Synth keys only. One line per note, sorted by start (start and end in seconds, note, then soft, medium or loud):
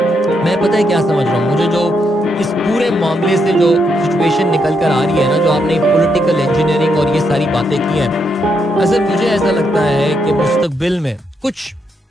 0.00 0.29 C5 medium
0.28 0.58 A#4 medium
0.61 0.94 G#4 medium
0.94 1.24 G4 medium
1.27 1.57 G4 medium
1.60 2.20 G#4 medium
3.22 3.56 G4 medium
3.55 4.16 F4 medium
4.20 4.53 G#4 medium
4.52 5.19 G4 medium
5.17 5.48 C5 medium
5.49 5.83 A#4 medium
5.82 6.16 D5 loud
6.15 6.49 C5 medium
6.47 6.79 A#4 medium
6.80 7.42 A#4 medium
8.43 8.77 G#4 medium
8.76 9.37 G4 medium
9.41 9.75 A#4 medium
9.74 10.41 G#4 medium
10.39 10.63 C5 medium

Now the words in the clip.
मैं पता है क्या समझ रहा हूँ? मुझे जो इस पूरे मामले से जो सिचुएशन निकल कर आ रही है ना, जो आपने पॉलिटिकल इंजीनियरिंग और ये सारी बातें की हैं असल मुझे ऐसा लगता है कि मुस्तबिल में कुछ